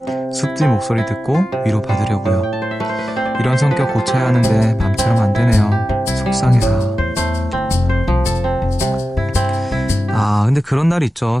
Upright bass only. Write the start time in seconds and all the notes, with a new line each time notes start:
4.44 C2
4.80 G2
4.98 G2
5.35 C2
5.53 G2
5.89 G2
6.07 C2
6.44 B1
6.62 A1
6.98 E2
7.17 E2
7.53 G1
7.71 F1
8.07 C2
8.25 F1
8.62 F1
8.81 C2
9.17 G2
9.35 G2
9.71 C2
9.89 G2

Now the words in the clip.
숲뒤 목소리 듣고 위로 받으려고요. 이런 성격 고쳐야 하는데 맘처럼 안 되네요. 속상해라. 아, 근데 그런 날이 있죠.